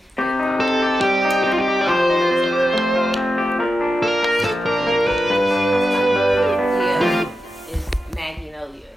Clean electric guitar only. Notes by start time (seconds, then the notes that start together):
0.18 C3 G4
0.39 D#4
0.60 C4
0.82 G4
1.03 G3
1.25 D#4
1.46 C4
1.68 G4
1.89 F3 G4
2.10 D#4
2.20 F4
2.31 C4
2.52 G4
2.74 A3
2.96 F4
3.16 C4
3.38 G4
3.59 A#2 A#4
3.81 D4
4.02 A#3
4.23 A#4
4.44 F3
4.66 D4
4.87 A#3
5.09 A#4
5.30 G2 B4
5.51 D4
5.73 B3
5.94 B4
6.16 G3
6.37 D4
6.58 B3
6.80 B4
7.01 F3 A3 C4 F4 G4